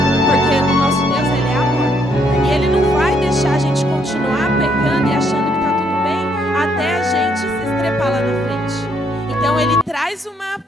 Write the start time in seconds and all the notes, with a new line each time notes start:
Already playing: F#1 F#2 F#3 A3 C#4 A5
0.03 A3 F#4 A4 A5
0.24 F#1 F#2 F#3 C#4 F#4 F#5
0.46 A3 F#4 A4 A5
0.68 F#3 C#4 F#4 F#5 C#6
0.88 A4 A5
0.92 A3 F#4
1.10 F#2 F#3 D5 F#5
1.14 B1 B2 D3 B3 D4 A5
1.33 B4 D5
1.39 F#3 B3
1.59 D3 D4 D5 F#5
1.85 F#3 B3 B4 D5
2.06 F#3 F#4 C#5
2.10 C#2 G#2 C#3 G#3 C#4 F#4 G#5
2.32 F#3 G#4 F#5
2.56 F#4 C#5
2.60 G#3 F#4
2.81 F#3 G#4 F#5
3.07 C#3 G#3 F#4 C#5
3.11 C#2
3.32 G#4 F#5
3.57 F#3 F#4 C#5
3.81 G#4 F#5
4.06 C#2 G#2 C#3 G#3 A3 C#4 F4 B4 C#5 B5
4.16 C#3
4.23 C#3
4.28 C#3 G#4 F5
4.40 C#3
4.48 C#3
4.54 C#3 G#3 F4 C#5
4.66 C#3
4.74 C#3 G#4
4.78 C#3 F5
4.89 C#3
5.01 F#2 F#3 A3 C#4 F#4 A4 A5
5.45 D4 E4
5.90 C#4 F#4 A4
6.34 G#4 G#5
6.77 B3 F#4 A4 F#5
7.21 A3
7.62 A1 F#3 A3 C#4 A4 C#5
8.05 B3 F#4
8.47 C#4 G#4
8.90 C#4 F#4
9.30 B3 E4 C#5 C#6
9.73 A3